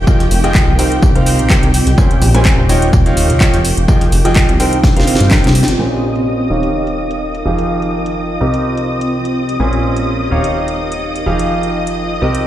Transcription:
Already playing: D#4 F4 G4 A#4 F5 G5
0.07 F3 F4 G#4 D#5 G5, kick, tambourine
0.20 closed hi-hat
0.27 C5
0.31 F1, open hi-hat, tambourine
0.44 F3 F4 G#4 D#5 G5, snare, closed hi-hat
0.55 kick, snare, clap, tambourine
0.68 C2
0.79 C3 C4 D#4 A#4 C5 G5, open hi-hat, tambourine
0.92 closed hi-hat
1.02 C2, kick, tambourine
1.15 C3 D#4 G4 A#4 C5 F5, closed hi-hat
1.26 snare, open hi-hat, tambourine
1.33 D#5
1.39 A#1, closed hi-hat
1.50 C3 D#4 A#4 C5 G5, kick, snare, clap, tambourine
1.63 C2, closed hi-hat
1.74 open hi-hat, tambourine
1.87 C2, closed hi-hat
1.98 A#2 C#4 A#4 C5 G#5, kick, tambourine
2.11 closed hi-hat
2.22 A#1, open hi-hat, tambourine
2.31 A#2 C#4 A#4 C5 F5 G#5, closed hi-hat
2.45 kick, snare, clap, tambourine
2.58 D#1
2.69 D#3 D#4 F4 C#5 D#5 G5, open hi-hat, tambourine
2.82 closed hi-hat
2.93 D#1, kick, tambourine
3.06 D#3 F4 C#5 D#5 F5, snare, closed hi-hat
3.17 open hi-hat, tambourine
3.30 C#2, snare, closed hi-hat
3.41 F3 F4 C#5 D#5 G5, kick, snare, clap, tambourine
3.54 F1, closed hi-hat
3.65 F4, open hi-hat, tambourine
3.77 F1, closed hi-hat
3.88 F3 F4 G#4 D#5 G5, kick, tambourine
3.95 C5
4.01 closed hi-hat
4.12 F1, open hi-hat, tambourine
4.25 F3 F4 G#4 D#5 G5, snare, closed hi-hat
4.36 kick, snare, clap, tambourine
4.49 C2, closed hi-hat
4.60 C3 C4 D#4 A#4 C5 G5, open hi-hat, tambourine
4.73 closed hi-hat
4.83 G1 G4, kick, snare, tambourine
4.96 C3 D#4 A#4 C5 F5, snare, closed hi-hat
5.07 snare, open hi-hat, tambourine
5.14 D#5, snare
5.20 G1, closed hi-hat
5.31 C3 D#4 A#4 C5 G5, kick, snare, clap, tambourine
5.44 C2, snare, closed hi-hat
5.55 open hi-hat, tambourine
5.63 snare
5.68 G1, closed hi-hat
5.79 A#1 A#2 C#4 A#4 C5 D#5 G#5 D#6
5.91 F5, closed hi-hat
6.15 closed hi-hat
6.50 D#1 D#3 D#4 G4 C#5 F5
6.63 closed hi-hat
6.87 closed hi-hat
7.11 closed hi-hat
7.35 closed hi-hat
7.45 F1 F3 D#4 F4 G4 G#4 F5
7.58 closed hi-hat
7.82 C5, closed hi-hat
8.06 closed hi-hat
8.41 C2 C3 C4 G4 A#4 D#5
8.54 G4, closed hi-hat
8.77 closed hi-hat
8.95 D#5
9.01 closed hi-hat
9.25 closed hi-hat
9.49 closed hi-hat
9.60 A#1 A#2 C#4 A#4 C5 G#5
9.73 closed hi-hat
9.91 F5
9.96 closed hi-hat
10.31 D#1 D#3 D#4 G4 C#5 F5
10.44 closed hi-hat
10.68 closed hi-hat
10.92 closed hi-hat
11.16 closed hi-hat
11.26 F1 F3 D#4 F4 G4 G#4 F5
11.39 closed hi-hat
11.56 C5
11.63 closed hi-hat
11.87 closed hi-hat
12.22 C2 C3 C4 G4 A#4 D#5
12.35 G4, closed hi-hat

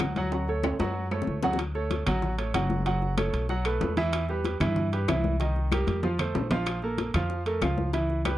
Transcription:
Already playing: F#3 F#4 F#5
0.00 D2, high bongo, low bongo, high conga, high timbale, low timbale, claves
0.16 F#3 F#4 F#5, high bongo, high conga, high timbale
0.32 F#3 F#4 F#5, high bongo, high conga, high timbale
0.48 A3 A4 C#5, high conga
0.63 high bongo, high conga, high timbale, claves
0.79 F#2 F#3 F#4 F#5, high bongo, high conga, low timbale
0.95 high conga
1.11 A3 A4 C#5, high conga, low timbale, claves
1.22 low bongo
1.27 D2, high conga
1.43 F#3 F#4 F#5, low bongo, high conga, low timbale
1.53 low bongo
1.59 high bongo, high conga, high timbale, claves
1.75 A3 A4 C#5, high bongo, high conga
1.91 high bongo, high conga, high timbale
2.06 A1 F#3 F#4 F#5, high conga, low conga, high timbale, claves
2.22 high bongo, high conga, low conga
2.38 A3 A4 C#5, high bongo, high conga, high timbale
2.54 F#1 F#3 F#4 F#5, high bongo, low bongo, high conga, high timbale, claves
2.70 high bongo, high conga
2.86 F#3 F#4 F#5, high bongo, high conga, high timbale
3.02 high bongo, high conga
3.18 A3 A4 C#5, high bongo, high conga, high timbale, claves
3.33 B1, high conga, high timbale
3.49 F#3 F#4 F#5, high bongo, high conga
3.65 A3 A4 B4, high conga, high timbale, claves
3.81 E2, high bongo, low bongo, high conga, low timbale
3.97 E3 E4 E5, high bongo, high conga, high timbale
4.13 high bongo, high timbale, claves
4.29 G3 G4 B4, high bongo, high conga
4.44 high bongo, high conga, high timbale
4.60 G2 E3 E4 E5, high conga, low conga, high timbale, claves
4.76 high bongo, high conga, low conga
4.92 G3 G4 B4, high bongo, high conga, high timbale
5.08 C2 E3 E4 E5, high bongo, low bongo, high conga, high timbale, low timbale, claves
5.24 high bongo, high conga
5.40 D#3 D#4 D#5, high bongo, high conga, high timbale
5.56 high bongo, high conga
5.71 G3 G4 A#4, high bongo, high conga, high timbale, claves
5.87 F2, high conga, high timbale
6.03 F3 F4 F5, high bongo, low conga
6.19 A3 A4 C5, low conga, high timbale, claves
6.35 A#1, high bongo, low bongo, low timbale
6.51 F3 F4 F5, high bongo, low conga, high timbale
6.66 high bongo, high conga, high timbale, claves
6.82 A#3 A4 A#4, high bongo, high conga
6.98 high bongo, high conga, high timbale
7.14 F2 F3 F4 F5, high conga, low conga, high timbale, claves
7.30 high bongo, high conga
7.46 A3 A4 A#4, high bongo, high conga, high timbale
7.61 C#2 F3 F4 F5, high bongo, low bongo, high conga, high timbale, claves
7.78 high bongo, high conga
7.93 E3 E4 E5, high bongo, high conga, high timbale
8.09 high bongo, high conga
8.25 G3 G4 B4, high bongo, high conga, high timbale, claves

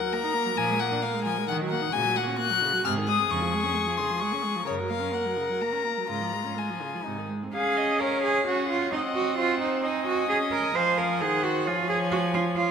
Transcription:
Already playing: A#4 F#5
0.00 F#3
0.12 A#3 A#5
0.24 D#4
0.34 A#3
0.46 F#3
0.56 A#2 F3 G#5
0.69 G#3
0.79 A#3 F#5
0.91 D4
1.02 A#3 F5
1.13 G#3
1.24 F3 G#5
1.38 G#3
1.48 D#3 F#5
1.61 F#3
1.70 A#3 F#5
1.81 D#4
1.92 A#2 C#3 F#4 G#5
2.05 F#3
2.16 A#3 F#5
2.28 C#4
2.38 A#3 F#6
2.50 F#3
2.63 C#3
2.73 F#3
2.85 G#2 C3 G#4 F6
2.97 D#3
3.08 G#3 D#6
3.19 C4
3.29 F2 C#3 C#6
3.41 F3
3.54 G#3
3.65 C#4
3.75 G#3
3.87 F3
3.97 C#3 C6
4.11 F3
4.20 G#3 C#6
4.33 C#4
4.44 G#3
4.55 F3
4.66 F#2 C#3 A#4 C#5
4.79 F#3
4.90 A#3 F5
5.01 C#4
5.13 A#3 F#5
5.25 F#3
5.38 C#3
5.50 F#3
5.61 A#3 A#5
5.73 C#4
5.85 A#3
5.97 F#3
6.08 G#2 C#3 F4 A#5
6.21 F3
6.33 G#3
6.45 C#4
6.57 G#3 G#5
6.69 F3
6.81 C#3
6.95 F3
7.04 G#2 C3 D#4
7.18 D#3
7.29 G#3
7.43 C4
7.52 C#4 G#4 F5 G#5
7.77 D#5
8.00 A#4 C#5 F5
8.24 G#4
8.47 C#4 F#4 C#5 F#5
8.70 F4
8.92 C4 D#4 D#5 F#5
9.16 F#4
9.38 F4 C5
9.61 D#4
9.83 D#4 D#5 G#5
10.07 F#4
10.29 C#4 G#4
10.52 A#4
10.75 F3 C5 F5 G#5
10.98 A#4
11.21 D#3 G#4 C5 F#5
11.44 F#4
11.65 F3 F4 C#5 G#5
11.89 G#4
12.12 F#4
12.34 F4
12.56 F4 C#5 F5

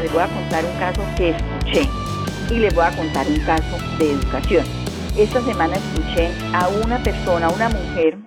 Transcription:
0.06 D2 D3 F#3 A3 E4, open hi-hat
0.30 D2 F#3 A3 E4
0.50 D2 D3 F#3 A3 E4, snare, open hi-hat
0.73 D2 D3 F#3 A3 E4
0.94 D2 D3 F#3 A3 E4, kick, open hi-hat
1.17 D2 F#3 A3 E4, kick
1.38 A1 D3 F#3 A3 E4, kick
1.60 F#3 A3 E4, kick
1.73 snare
1.81 G1 D5, kick, crash
2.05 G1, snare, crash
2.25 G1 G5, snare, crash
2.47 G1 G5, kick, crash
2.70 D2 A5, kick, crash
2.92 crash
3.02 B5
3.13 D2, snare, crash
3.36 G5, kick, crash
3.58 E1 F#5, kick, crash
3.79 E1 E5, crash
4.00 E1, snare, crash
4.22 E1, kick, crash
4.43 B1, kick, crash
4.65 crash
4.86 E2, snare, crash
5.09 D2, kick, crash
5.31 D2 D5, crash
5.53 D2, crash
5.75 D2 F#5, snare, crash
5.96 D2 F#5, kick, crash
6.17 A2 A5, kick, crash
6.39 E5, crash
6.60 D2, snare, crash
6.83 F#5, kick, crash
7.05 D2, kick, crash
7.27 D2, crash
7.49 D2, snare, crash
7.71 D2, kick, crash

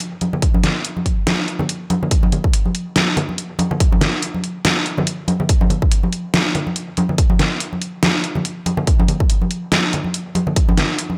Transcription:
0.21 closed hi-hat, high conga
0.33 low conga
0.42 kick, closed hi-hat
0.54 high conga
0.64 snare, closed hi-hat, low conga
0.85 closed hi-hat
0.97 high conga
1.06 kick, closed hi-hat
1.27 snare, closed hi-hat, high conga
1.48 closed hi-hat
1.59 high conga, low conga
1.69 closed hi-hat
1.90 closed hi-hat, high conga
2.03 low conga
2.11 kick, closed hi-hat
2.23 high conga
2.32 closed hi-hat, low conga
2.44 kick
2.53 closed hi-hat
2.66 high conga
2.75 closed hi-hat
2.96 snare, closed hi-hat, high conga
3.17 closed hi-hat, low conga
3.29 high conga
3.38 closed hi-hat
3.59 closed hi-hat, high conga
3.71 low conga
3.80 kick, closed hi-hat
3.92 high conga
4.01 snare, closed hi-hat, low conga
4.22 closed hi-hat
4.34 high conga
4.44 closed hi-hat
4.65 snare, closed hi-hat, high conga
4.86 closed hi-hat
4.98 high conga, low conga
5.07 closed hi-hat
5.28 closed hi-hat, high conga
5.40 low conga
5.49 kick, closed hi-hat
5.61 high conga
5.70 closed hi-hat, low conga
5.82 kick
5.92 closed hi-hat
6.03 high conga
6.13 closed hi-hat
6.34 snare, closed hi-hat, high conga
6.55 closed hi-hat, low conga
6.67 high conga
6.76 closed hi-hat
6.97 closed hi-hat, high conga
7.09 low conga
7.18 kick, closed hi-hat
7.30 high conga
7.39 snare, closed hi-hat, low conga
7.60 closed hi-hat
7.73 high conga
7.82 closed hi-hat
8.03 snare, closed hi-hat, high conga
8.24 closed hi-hat
8.35 high conga, low conga
8.45 closed hi-hat
8.66 closed hi-hat, high conga
8.77 low conga
8.87 kick, closed hi-hat
9.00 high conga
9.08 closed hi-hat, low conga
9.20 kick
9.30 closed hi-hat
9.42 high conga
9.51 closed hi-hat
9.72 snare, closed hi-hat, high conga
9.93 closed hi-hat, low conga
10.04 high conga
10.14 closed hi-hat
10.35 closed hi-hat, high conga
10.47 low conga
10.56 kick, closed hi-hat
10.69 high conga
10.78 snare, closed hi-hat, low conga
10.99 closed hi-hat
11.10 high conga

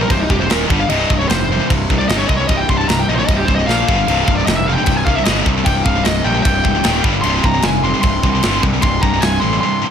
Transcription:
0.01 C2 G2 A#4
0.10 C1 C2 G2 C3 C5, kick, crash
0.19 D#4
0.30 F1 C2 G2 G4, kick
0.40 C2 G2 C5
0.49 D#1 D#2 A#2 D#3 A#4, snare, crash
0.69 G1 G2 D3 G3, kick
0.80 G2 D3 F5
0.89 C1 C2 G2 C3 D#5, crash
1.10 C1 C2 G2, kick
1.19 C2 G2 C#5
1.28 F1 C2 C3 C5, snare, crash
1.33 G2
1.52 C2 G2 C3
1.60 C2 G2
1.70 C1 C2 G2 C3, kick, crash
1.90 C2 G2, kick
1.98 C2 G2 D5
2.09 G1 C2 G2 C3 D#5, snare, crash
2.18 C#5
2.28 C2 G2 C3 D#5, kick
2.37 C2 G2 C#5
2.47 C1 C2 G2 C3 D#5, kick, crash
2.57 G5
2.69 C1 C2 G2 C6, kick
2.78 C2 G2 A5
2.88 C1 C2 G2 C3 A#5, snare, crash
2.99 G5
3.08 A#1 C2 G2 C3 D#5
3.15 C5 C#5
3.20 C2 G2
3.27 C1 C2 G2 C3 D#5, kick, crash
3.36 G4
3.45 C1 C5, kick
3.50 C2 G2
3.55 G2 D#5
3.60 C2
3.66 A#1 A#2 F3 A#3 F5, snare
3.88 G1 G2 D3 G3, kick
4.00 G2 D3
4.08 C1 C2 G2 C3, crash
4.24 C1 F5, kick
4.29 C2 G2
4.35 D5
4.40 C2 G2
4.46 F1 C2 C3 D#5, snare, crash
4.50 G2
4.56 E5
4.66 C2 G2 C3 F5
4.74 G5
4.78 C2 G2
4.84 C1 G5, kick, crash
4.88 C2 G2 C3
4.96 G#5
5.05 C2 G2 F5, kick
5.15 C2 G2 E5
5.24 G1 C2 G2 C3 D#5, snare, crash
5.45 C2 G2 C3, kick
5.58 C2 G2
5.65 C1 C2 G2 C3 G5, kick, crash
5.84 C1 C2 G2 F5, kick
5.95 C2 G2
6.04 C1 C2 G2 C3 D#5, snare, crash
6.24 A#1 C2 G2 C3 G5
6.34 C2 G2
6.43 C1 C2 G2 C3 G5, kick, crash
6.64 C#1 C2 G2, kick
6.75 C2 G2
6.84 D#1 D#2 A#2 D#3, snare, crash
7.04 G1 G2 D3 G3, kick
7.14 G2 D3
7.21 C1 C2 G2 C3 C6, crash
7.43 C1 C2 G2 A#5, kick
7.54 C2 G2
7.62 F1 C2 G2 C3 G#5, snare, crash
7.84 C2 G2 C3 C6
7.94 C2 G2
8.02 C1 C2 G2 C3 C6, kick, crash
8.23 C2 G2, kick
8.35 C2 G2
8.43 G1 C2 G2 C3, snare, crash
8.63 C2 G2 C3, kick
8.74 C2 G2
8.82 C1 C2 G2 C3 C6, kick, crash
9.02 C1 C2 G2 A#5, kick
9.13 C2 G2
9.21 C1 C2 G2 C3 G#5, snare, crash
9.40 A1 C2 G2 C3 C6
9.53 C2 G2
9.61 C2 G2 C3 C6
9.82 C2 G2

